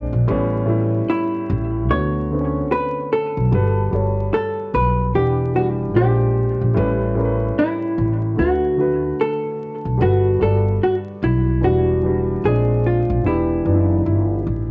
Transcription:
0.00 0.14 A#2 medium
0.00 0.15 G#3 medium
0.00 0.15 C4 medium
0.00 0.16 D4 loud
0.12 0.26 A#1 medium
0.27 1.00 A1 loud
0.27 0.62 A2 loud
0.27 0.62 G3 medium
0.27 0.63 B3 medium
0.27 0.63 C#4 loud
0.66 1.63 A2 medium
0.66 1.63 G3 medium
0.66 1.64 B3 medium
0.66 1.64 E4 medium
1.10 1.93 E4 medium
1.50 1.90 A1 medium
1.89 2.62 D2 medium
1.89 2.23 D3 medium
1.89 2.23 A3 medium
1.89 2.24 B3 medium
1.89 2.24 F#4 medium
1.89 2.67 C#5 medium
2.31 3.52 D3 medium
2.31 3.53 A3 medium
2.31 3.53 B3 medium
2.31 2.40 C4 medium
2.41 3.57 C#4 medium
2.72 3.12 B4 medium
3.13 4.33 A4 loud
3.37 3.50 B1 medium
3.51 3.88 G1 loud
3.51 3.86 G3 medium
3.51 3.86 F#4 medium
3.51 3.87 A4 medium
3.51 3.87 B4 loud
3.91 4.29 G1 medium
3.91 4.87 G3 medium
3.91 4.88 F#4 medium
3.91 4.89 A4 medium
3.91 4.89 C#5 medium
4.34 4.74 A4 medium
4.74 5.10 B1 medium
4.74 5.12 B4 medium
5.14 5.95 E1 medium
5.14 5.47 E3 medium
5.14 5.48 D4 medium
5.14 5.55 G4 medium
5.14 5.49 G4 medium
5.14 5.48 F#5 medium
5.55 5.95 E3 medium
5.55 5.97 G3 medium
5.55 5.96 D4 medium
5.55 5.66 F#4 medium
5.55 5.96 F#4 medium
5.94 6.54 A#1 loud
5.94 6.63 A#2 medium
5.94 6.64 G#3 medium
5.94 6.04 C#4 medium
5.94 7.54 G4 medium
5.94 6.65 C5 medium
6.03 6.68 D4 medium
6.61 6.75 A#1 medium
6.74 7.48 A1 loud
6.74 7.09 A2 medium
6.74 7.10 G3 medium
6.74 7.11 C#4 medium
6.74 7.11 B4 loud
7.15 8.12 A2 medium
7.15 8.12 G3 medium
7.15 8.13 C#4 medium
7.15 7.25 A#4 medium
7.25 8.17 B4 medium
7.59 8.35 E4 medium
7.98 8.34 A1 loud
8.36 9.11 D2 loud
8.36 8.70 D3 medium
8.36 8.71 A3 medium
8.36 8.71 F#4 medium
8.36 9.22 F#4 medium
8.36 8.72 B4 medium
8.77 9.99 D3 medium
8.77 10.00 A3 medium
8.77 9.97 F#4 medium
8.77 9.99 B4 medium
9.21 10.04 A4 medium
9.85 9.99 B1 medium
9.97 10.37 G1 loud
9.97 10.33 G3 medium
9.97 10.34 F#4 medium
9.97 10.34 A4 medium
9.97 10.35 B4 medium
10.02 10.43 F#4 medium
10.39 10.77 G1 medium
10.39 11.36 G3 medium
10.39 11.36 F#4 medium
10.39 11.37 A4 medium
10.39 10.83 A4 medium
10.39 11.37 D5 medium
10.83 10.94 F#4 medium
11.22 11.58 B1 medium
11.22 11.61 E4 medium
11.61 12.35 E1 medium
11.61 11.95 E3 medium
11.61 11.97 G3 medium
11.61 11.96 D4 medium
11.61 11.96 F#4 medium
11.61 12.47 F#4 medium
12.03 12.43 E3 medium
12.03 12.45 G3 medium
12.03 12.44 D4 medium
12.03 12.45 F#4 medium
12.44 13.02 A#1 medium
12.44 13.12 A#2 medium
12.44 13.13 G#3 medium
12.44 13.14 C4 medium
12.44 13.14 D4 medium
12.44 12.86 G#4 medium
12.86 13.26 F4 medium
13.10 13.25 A#1 medium
13.24 13.61 E1 loud
13.24 13.59 E3 medium
13.24 13.59 B3 medium
13.24 13.60 D4 medium
13.24 14.43 E4 medium
13.24 13.60 G4 medium
13.64 14.01 F#1 medium
13.64 14.61 E3 medium
13.64 14.61 B3 medium
13.64 14.62 D4 medium
13.64 13.75 D#4 medium
13.75 14.04 E4 medium
14.06 14.42 G1 medium
14.06 14.71 E4 medium
14.47 14.71 A1 medium

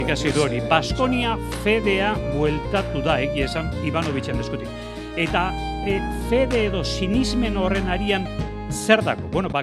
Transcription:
0.00 0.24 A#1 loud
0.00 0.88 A#2 medium
0.00 1.79 G#3 medium
0.00 1.80 A#3 medium
0.00 1.21 D4 medium
0.00 1.80 D4 medium
0.00 1.80 F4 medium
0.00 1.84 G#4 medium
0.00 0.15 A#4 loud
0.00 1.81 A#4 medium
0.15 0.30 C5 medium
0.27 0.86 A#1 medium
0.27 1.52 F3 medium
0.27 0.92 D5 loud
0.27 clap loud
0.27 tambourine medium
0.58 3.09 G#3 medium
0.58 tambourine medium
0.58 tambourine soft
0.89 2.11 A#1 loud
0.89 2.14 A#2 medium
0.89 1.23 F5 medium
0.89 kick loud
1.22 2.46 D4 medium
1.22 1.54 A#4 medium
1.22 tambourine soft
1.22 tambourine medium
1.39 tambourine soft
1.51 2.78 F3 medium
1.51 2.17 C5 loud
1.51 clap loud
1.51 tambourine medium
1.82 4.29 G#3 medium
1.82 4.29 A#3 medium
1.82 4.30 D4 medium
1.82 4.30 F4 medium
1.82 2.16 G#4 medium
1.82 4.30 A#4 medium
1.82 tambourine medium
2.01 tambourine soft
2.14 2.60 A#1 loud
2.14 3.40 A#2 medium
2.14 4.66 G#4 medium
2.14 2.47 D5 loud
2.14 kick loud
2.14 tambourine medium
2.32 tambourine soft
2.45 3.71 D4 medium
2.45 tambourine soft
2.47 2.66 A#4 medium
2.47 tambourine medium
2.63 3.05 A#1 loud
2.63 2.81 C5 medium
2.63 tambourine soft
2.76 4.02 F3 medium
2.76 clap medium
2.76 tambourine medium
2.80 3.44 D5 loud
3.08 3.71 A#1 medium
3.08 4.68 G#3 medium
3.08 tambourine soft
3.08 tambourine medium
3.40 4.32 A#2 medium
3.40 3.73 F5 medium
3.40 kick loud
3.71 4.30 F2 medium
3.71 4.41 D4 medium
3.71 4.02 C5 medium
3.71 tambourine medium
3.71 tambourine soft
3.89 tambourine soft
4.02 4.41 F3 medium
4.02 4.69 C#5 loud
4.02 clap loud
4.02 tambourine medium
4.31 5.24 A#1 loud
4.31 4.64 A#2 medium
4.31 6.78 A#3 medium
4.31 6.79 D#4 medium
4.31 kick loud
4.31 tambourine medium
4.35 6.80 G#4 medium
4.51 tambourine soft
4.64 5.89 A#2 medium
4.64 6.84 G#4 medium
4.64 4.98 D#5 medium
4.64 tambourine medium
4.81 tambourine medium
4.96 6.22 D#4 medium
4.96 5.31 D#5 medium
4.96 tambourine soft
4.96 tambourine medium
5.13 tambourine soft
5.27 5.86 A#1 loud
5.27 6.52 D#3 medium
5.27 5.91 G5 loud
5.27 clap loud
5.27 tambourine medium
5.58 7.14 G#3 medium
5.58 tambourine soft
5.58 tambourine medium
5.90 7.11 A#1 loud
5.90 7.22 A#2 medium
5.90 6.20 G#5 medium
5.90 kick loud
6.21 7.45 D#4 medium
6.21 6.51 A#4 medium
6.21 tambourine soft
6.21 tambourine medium
6.37 tambourine soft
6.51 7.13 D#3 medium
6.51 7.18 C#5 medium
6.51 clap loud
6.51 tambourine medium
6.83 9.33 G#4 medium
6.83 tambourine medium
6.83 tambourine soft
7.12 7.59 G#1 loud
7.12 9.53 G#3 medium
7.12 8.39 G#3 medium
7.12 9.53 C4 medium
7.12 9.53 D#4 medium
7.12 9.53 G5 medium
7.12 kick loud
7.12 tambourine medium
7.16 9.53 C5 medium
7.16 7.63 D#5 loud
7.32 tambourine soft
7.45 8.70 D#4 medium
7.45 tambourine medium
7.45 tambourine soft
7.62 8.05 G#1 medium
7.62 7.79 F5 medium
7.62 tambourine soft
7.76 8.08 C4 medium
7.76 8.27 G5 loud
7.76 clap loud
7.76 tambourine medium
8.07 8.67 G#1 medium
8.07 9.02 C4 medium
8.07 tambourine medium
8.07 tambourine soft
8.25 8.43 D#5 medium
8.39 9.53 G#3 medium
8.39 9.34 G#4 medium
8.39 kick loud
8.39 snare medium
8.70 9.29 D#2 medium
8.70 9.53 D#4 medium
8.70 high tom medium
8.70 tambourine medium
8.87 tambourine soft
9.01 9.53 C4 medium
9.01 mid tom loud
9.01 tambourine medium
9.18 mid tom medium
9.33 9.53 G1 medium
9.33 9.53 G4 medium
9.33 floor tom loud
9.33 tambourine medium

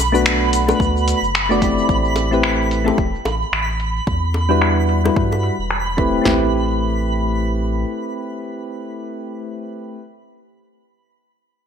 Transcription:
0.00 0.73 B1 loud
0.00 6.26 B5 medium
0.12 0.64 A3 medium
0.12 0.64 B3 medium
0.12 0.64 D4 medium
0.12 0.64 F#4 medium
0.12 0.65 B4 loud
0.12 shaker soft
0.26 finger snap loud
0.26 shaker soft
0.53 closed hi-hat medium
0.53 shaker medium
0.67 1.18 A3 medium
0.67 1.18 B3 medium
0.67 1.19 D4 medium
0.67 1.19 F#4 medium
0.67 1.19 B4 medium
0.67 high bongo medium
0.67 shaker soft
0.80 1.14 D2 loud
0.80 kick loud
0.80 shaker soft
0.97 shaker soft
1.08 closed hi-hat medium
1.08 shaker medium
1.22 1.82 F#1 medium
1.22 shaker soft
1.35 finger snap loud
1.35 shaker soft
1.49 1.58 A3 medium
1.49 1.59 B3 medium
1.49 1.59 D4 medium
1.49 1.59 F#4 medium
1.49 1.60 D5 loud
1.49 shaker soft
1.60 2.27 A3 medium
1.60 2.27 C4 medium
1.60 2.28 E4 medium
1.60 2.29 G4 medium
1.60 kick loud
1.60 closed hi-hat medium
1.60 shaker medium
1.65 2.29 D5 medium
1.78 shaker soft
1.89 2.91 A1 loud
1.89 kick loud
1.89 shaker soft
2.05 shaker soft
2.16 closed hi-hat medium
2.16 high bongo soft
2.16 shaker medium
2.31 2.82 A3 medium
2.31 2.82 C4 medium
2.31 2.83 E4 medium
2.31 2.83 G4 medium
2.31 2.83 B4 medium
2.31 shaker soft
2.43 finger snap medium
2.43 shaker soft
2.71 closed hi-hat medium
2.71 shaker medium
2.84 2.99 A3 medium
2.84 2.99 C4 medium
2.84 3.00 E4 medium
2.84 3.00 G4 medium
2.84 3.00 A4 medium
2.84 high bongo medium
2.84 shaker soft
2.98 3.17 E1 medium
2.98 kick loud
2.98 shaker soft
3.15 shaker soft
3.25 3.44 A1 medium
3.25 closed hi-hat medium
3.25 high bongo soft
3.25 shaker medium
3.42 shaker soft
3.52 4.00 A1 medium
3.52 finger snap medium
3.52 shaker soft
3.69 shaker soft
3.80 closed hi-hat medium
3.80 shaker medium
3.96 shaker soft
4.07 5.10 E2 medium
4.07 kick loud
4.07 shaker soft
4.23 shaker soft
4.34 closed hi-hat medium
4.34 high bongo soft
4.34 shaker medium
4.49 5.00 G3 medium
4.49 5.00 D4 medium
4.49 5.00 E4 medium
4.49 5.01 F#4 medium
4.49 5.01 B4 medium
4.49 shaker soft
4.62 finger snap medium
4.62 shaker soft
4.89 closed hi-hat medium
4.89 shaker medium
5.04 5.55 G3 medium
5.04 5.55 D4 medium
5.04 5.56 E4 medium
5.04 5.56 F#4 medium
5.04 5.56 B4 medium
5.04 high bongo medium
5.16 5.51 G2 medium
5.16 kick loud
5.32 high bongo soft
5.32 shaker soft
5.43 closed hi-hat medium
5.43 shaker medium
5.59 6.19 E1 medium
5.59 shaker soft
5.71 finger snap medium
5.97 6.20 A3 medium
5.97 6.22 C4 medium
5.97 6.24 E4 medium
5.97 6.26 G4 medium
5.97 6.28 B4 medium
5.97 kick loud
5.97 closed hi-hat medium
5.97 shaker medium
6.21 7.85 A1 medium
6.21 9.96 A3 medium
6.21 9.98 C4 medium
6.21 10.00 E4 medium
6.21 snare medium
6.21 floor tom medium
6.27 10.02 G4 medium
6.27 10.04 B4 medium

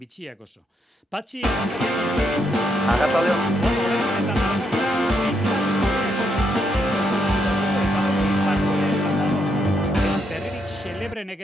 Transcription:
1.44 1.62 G2 medium
1.44 1.62 D3 loud
1.44 1.63 G3 loud
1.44 1.82 D4 medium
1.44 1.81 G4 medium
1.44 1.81 B4 medium
1.44 kick medium
1.44 snare loud
1.44 crash medium
1.63 muted overdriven electric guitar stroke medium
1.80 2.17 F3 loud
1.80 2.17 C4 medium
1.80 2.17 F4 medium
1.80 2.17 F4 loud
1.80 2.17 C5 medium
1.80 snare loud
1.80 tambourine medium
1.80 crash medium
2.15 2.35 D3 medium
2.15 2.35 A3 medium
2.15 2.88 D4 medium
2.15 2.36 D4 loud
2.15 2.87 G4 medium
2.15 2.88 B4 medium
2.15 kick loud
2.15 snare loud
2.15 crash medium
2.36 2.51 G2 medium
2.36 2.51 D3 medium
2.53 2.90 G2 loud
2.53 2.93 D3 medium
2.53 2.91 G3 loud
2.53 snare loud
2.53 tambourine medium
2.53 crash medium
2.88 3.26 C4 medium
2.88 3.25 G4 medium
2.88 3.27 C5 medium
2.88 kick loud
2.88 snare loud
2.88 crash medium
2.93 3.27 C3 medium
2.93 3.28 G3 loud
2.93 3.28 C4 loud
3.25 3.45 G2 loud
3.25 3.46 D3 loud
3.25 3.62 D4 medium
3.25 3.63 G4 medium
3.25 3.63 B4 medium
3.25 snare loud
3.25 tambourine medium
3.25 crash medium
3.29 3.46 G3 loud
3.48 3.61 G2 medium
3.48 3.61 D3 medium
3.63 4.00 A#2 medium
3.63 4.01 F3 medium
3.63 4.00 A#3 medium
3.63 4.01 A#3 loud
3.63 4.00 F4 medium
3.63 4.00 A#4 medium
3.63 kick loud
3.63 snare loud
3.63 crash medium
3.99 4.17 G2 medium
3.99 4.17 D3 loud
3.99 4.18 G3 loud
3.99 4.71 D4 medium
3.99 4.71 G4 medium
3.99 4.72 B4 medium
3.99 snare loud
3.99 tambourine medium
3.99 crash medium
4.18 4.33 G2 medium
4.18 4.33 D3 medium
4.36 4.53 G2 medium
4.36 4.54 D3 loud
4.36 4.54 G3 loud
4.36 kick loud
4.36 snare loud
4.36 crash medium
4.55 muted overdriven electric guitar stroke medium
4.72 5.09 F3 loud
4.72 5.09 C4 medium
4.72 5.09 C4 loud
4.72 5.10 F4 medium
4.72 5.10 F4 loud
4.72 5.10 C5 medium
4.72 snare loud
4.72 tambourine medium
4.72 crash medium
5.10 5.26 D3 medium
5.10 5.28 A3 loud
5.10 5.28 D4 loud
5.10 5.82 D4 medium
5.10 5.82 G4 medium
5.10 5.83 B4 medium
5.10 kick loud
5.10 snare loud
5.10 crash medium
5.27 5.42 G2 medium
5.27 5.42 D3 medium
5.44 5.81 G2 medium
5.44 5.82 D3 loud
5.44 5.81 G3 loud
5.44 snare loud
5.44 tambourine loud
5.44 crash medium
5.82 6.37 C3 loud
5.82 6.37 G3 loud
5.82 6.38 C4 medium
5.82 6.38 C4 loud
5.82 6.35 G4 medium
5.82 6.38 C5 medium
5.82 kick loud
5.82 snare loud
5.82 crash medium
6.19 snare loud
6.19 tambourine loud
6.19 crash medium
6.36 6.55 G2 loud
6.36 6.56 D3 medium
6.36 6.54 G3 loud
6.36 7.26 D4 medium
6.36 7.27 G4 medium
6.36 7.27 B4 medium
6.36 kick loud
6.55 6.73 G3 medium
6.55 6.73 D4 medium
6.55 6.74 G4 loud
6.55 snare loud
6.55 crash medium
6.73 6.91 C3 medium
6.73 6.91 G3 loud
6.73 6.92 C4 loud
6.73 kick loud
6.91 7.26 G2 loud
6.91 7.28 D3 loud
6.91 7.28 G3 loud
6.91 snare medium
6.91 tambourine loud
7.11 snare medium
7.27 9.94 G2 loud
7.27 9.97 D3 loud
7.27 9.98 G3 loud
7.27 9.89 D4 medium
7.27 9.89 G4 medium
7.27 9.89 B4 loud
7.27 kick loud
7.27 crash medium
7.27 tambourine medium
7.47 kick medium
7.47 crash soft
7.66 crash soft
7.84 kick medium
7.84 crash medium
8.01 crash soft
8.20 kick medium
8.20 crash medium
8.38 crash soft
8.56 kick medium
8.56 crash soft
8.74 crash medium
8.92 snare medium
9.10 high tom medium
9.29 high tom loud
9.47 mid tom medium
9.65 mid tom loud
9.84 floor tom loud
9.94 10.12 G2 loud
9.94 10.13 D3 loud
9.94 10.12 D4 medium
9.94 10.12 G4 medium
9.94 10.12 B4 medium
9.94 kick loud
9.94 snare medium
9.94 crash loud
9.98 10.14 G3 loud

